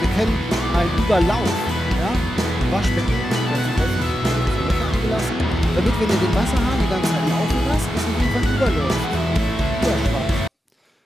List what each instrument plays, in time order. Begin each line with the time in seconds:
0.01 picked electric bass F#2, clean electric guitar B2 E3 B3 E4 F#4 B4, distorted electric guitar B2 F#3 B3, kick, open hi-hat
0.26 picked electric bass E2, distorted electric guitar B2 F#3, clean electric guitar B3 E4 F#4 B4, kick, open hi-hat
0.30 distorted electric guitar B3
0.49 picked electric bass B1, distorted electric guitar B2, clean electric guitar B3 E4 F#4 B4, snare, open hi-hat
0.53 distorted electric guitar F#3 B3, lead electric guitar D5
0.72 picked electric bass G#1, distorted electric guitar B2 F#3, clean electric guitar B2 B3 E4 F#4 B4, kick, open hi-hat
0.77 distorted electric guitar B3
0.86 picked electric bass D#2
0.96 distorted electric guitar B2 F#3 B3, clean electric guitar B3 E4 F#4 B4, lead electric guitar B4, kick, open hi-hat
1.12 lead electric guitar A4
1.19 picked electric bass B1, distorted electric guitar B2 F#3, clean electric guitar B3 E4 F#4 B4, kick, open hi-hat
1.24 distorted electric guitar B3
1.34 lead electric guitar B4
1.43 picked electric bass F#2, clean electric guitar B2 E3 B3 E4 F#4 B4, distorted electric guitar B2 F#3, snare, open hi-hat
1.47 distorted electric guitar B3, lead electric guitar A4
1.66 picked electric bass E2, distorted electric guitar B2 F#3, clean electric guitar B3 E4 F#4 B4, lead electric guitar B4, open hi-hat
1.70 distorted electric guitar B3
1.89 picked electric bass B1, clean electric guitar B2 E3 B3 E4 F#4 B4, distorted electric guitar B2 F#3 B3, kick, open hi-hat
2.13 picked electric bass E2, distorted electric guitar B2 F#3 B3, clean electric guitar B3 E4 F#4 B4, kick, open hi-hat
2.36 picked electric bass E2, distorted electric guitar B2 F#3 B3, clean electric guitar B3 E4 F#4 B4, snare, open hi-hat
2.59 distorted electric guitar B2 F#3 B3, picked electric bass B2, clean electric guitar B2 E3 B3 E4 F#4 B4, kick, open hi-hat
2.72 picked electric bass G#1
2.83 distorted electric guitar B2 F#3 B3, clean electric guitar B3 E4 F#4 B4, lead electric guitar B5, kick, open hi-hat
2.98 lead electric guitar D6, snare
3.06 distorted electric guitar B2 F#3 B3, picked electric bass B2, clean electric guitar B3 E4 F#4 B4, kick, open hi-hat
3.12 lead electric guitar B5
3.24 lead electric guitar A5
3.29 clean electric guitar B2 E3 B3 E4 F#4 B4, picked electric bass B2, distorted electric guitar B2 F#3 B3, snare, open hi-hat
3.35 lead electric guitar B5
3.47 lead electric guitar A5
3.53 distorted electric guitar B2 F#3 B3, clean electric guitar B3 E4 F#4 B4, open hi-hat
3.58 lead electric guitar F#5
3.68 lead electric guitar A5
3.75 picked electric bass F#2, clean electric guitar B2 E3 B3 E4 F#4 B4, distorted electric guitar B2 F#3 B3, lead electric guitar F#5, kick, open hi-hat
3.98 picked electric bass E2, distorted electric guitar B2 F#3 B3, clean electric guitar B3 E4 F#4 B4, lead electric guitar E5, open hi-hat
4.22 picked electric bass B1, distorted electric guitar B2 F#3 B3, clean electric guitar B3 E4 F#4, snare, open hi-hat
4.26 clean electric guitar B4
4.46 picked electric bass G#1, distorted electric guitar B2 F#3 B3, clean electric guitar B2 B3 E4 F#4 B4, kick, open hi-hat
4.59 picked electric bass D#2
4.69 distorted electric guitar B2 F#3 B3, clean electric guitar B3 E4 F#4 B4, kick, open hi-hat
4.92 picked electric bass B1, distorted electric guitar B2 F#3 B3, clean electric guitar B3 E4 F#4 B4, kick, open hi-hat
5.15 picked electric bass B1, clean electric guitar B2 E3 B3 E4 F#4 B4, distorted electric guitar B2 F#3 B3, snare
5.40 distorted electric guitar E2 B2 E3, picked electric bass E2, clean electric guitar E3 F#3 B3 E4 G#4, lead electric guitar G#4 E5, mid tom
5.51 floor tom
5.62 distorted electric guitar E2 B2 E3, picked electric bass E2, clean electric guitar E3 F#3 B3 E4 G#4, lead electric guitar G#4, kick, open hi-hat
5.66 lead electric guitar E5
5.86 distorted electric guitar E2 B2 E3, picked electric bass G#2, clean electric guitar B3 E4 G#4, lead electric guitar F#4 D5, kick, open hi-hat
6.09 distorted electric guitar E2 B2 E3, picked electric bass G#2, clean electric guitar F#3 B3 E4 G#4, lead electric guitar F#4 D5, snare, open hi-hat
6.33 distorted electric guitar E2 B2 E3, picked electric bass E3, clean electric guitar E3 F#3 B3 E4 G#4, lead electric guitar D4 B4, kick, open hi-hat
6.45 picked electric bass C#2
6.55 distorted electric guitar E2 B2 E3, clean electric guitar F#3 B3 E4 G#4, lead electric guitar D4 B4, kick, open hi-hat
6.70 snare
6.79 distorted electric guitar E2 B2 E3, picked electric bass E3, clean electric guitar B3 E4 G#4, lead electric guitar G#4, kick, open hi-hat
7.02 distorted electric guitar E2 B2 E3, clean electric guitar E3 F#3 B3 E4 G#4, picked electric bass E3, snare, open hi-hat
7.26 distorted electric guitar E2 B2 E3, clean electric guitar B3 E4 G#4, open hi-hat
7.49 picked electric bass B1, distorted electric guitar E2 B2 E3, clean electric guitar E3 F#3 B3 E4 G#4, kick, open hi-hat
7.72 distorted electric guitar E2 B2 E3, picked electric bass G#2, clean electric guitar B3 E4 G#4, kick, open hi-hat
7.95 picked electric bass E2, distorted electric guitar E2 B2 E3, clean electric guitar F#3 B3 E4 G#4, snare, open hi-hat
8.18 picked electric bass C#2, distorted electric guitar E2 B2 E3, clean electric guitar E3 F#3 B3 E4 G#4, kick, open hi-hat
8.22 lead electric guitar B5
8.32 picked electric bass G#2
8.42 distorted electric guitar E2 B2 E3, clean electric guitar F#3 B3 E4 G#4, kick, open hi-hat
8.46 lead electric guitar F#5
8.57 lead electric guitar F5
8.64 distorted electric guitar E2 B2 E3, picked electric bass E2, clean electric guitar B3 E4 G#4, kick, open hi-hat
8.70 lead electric guitar E5
8.80 lead electric guitar D5
8.87 picked electric bass B1, distorted electric guitar E2 B2, clean electric guitar E3 F#3 B3 E4 G#4, snare, open hi-hat
8.91 distorted electric guitar E3, lead electric guitar B4
9.04 lead electric guitar F#4
9.11 distorted electric guitar E2 B2 E3, picked electric bass E2, clean electric guitar B3 E4 G#4, open hi-hat
9.15 lead electric guitar E4
9.34 picked electric bass A1, distorted electric guitar A2 E3 A3, clean electric guitar A3 B3 E4 A4 C#5, lead electric guitar E4, kick, open hi-hat
9.58 picked electric bass C#2, distorted electric guitar A2 E3 A3, clean electric guitar E4 A4 C#5, kick, open hi-hat
9.81 picked electric bass C#2, distorted electric guitar A2 E3 A3, clean electric guitar B3 E4 A4 C#5, snare, open hi-hat
10.05 picked electric bass A2, distorted electric guitar A2 E3 A3, clean electric guitar A3 B3 E4 A4 C#5, kick, open hi-hat
10.18 picked electric bass F#1
10.29 distorted electric guitar A2 E3 A3, clean electric guitar B3 E4 A4 C#5, kick, open hi-hat